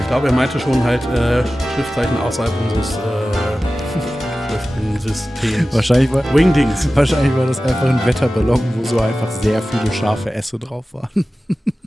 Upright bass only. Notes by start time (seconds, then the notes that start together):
Already playing: D2
0.29 E2
0.73 C2
1.16 C#2
1.59 D#2
2.02 E2
2.46 F#2
2.90 G2
3.33 E2
3.77 D2
4.20 B1
4.64 E1
5.07 G#1
5.51 C2
5.94 B1
6.38 A1
6.81 C2
7.25 G2
7.68 F2
8.12 F#2
8.55 B2
8.99 A#2
9.43 A2
9.71 muted upright bass stroke
9.86 G2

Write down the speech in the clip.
Ich glaube, er meinte schon halt äh, Schriftzeichen außerhalb unseres äh, Schriftensystems. Wahrscheinlich war, Wingdings. wahrscheinlich war das einfach ein Wetterballon, wo so einfach sehr viele scharfe Esse drauf waren.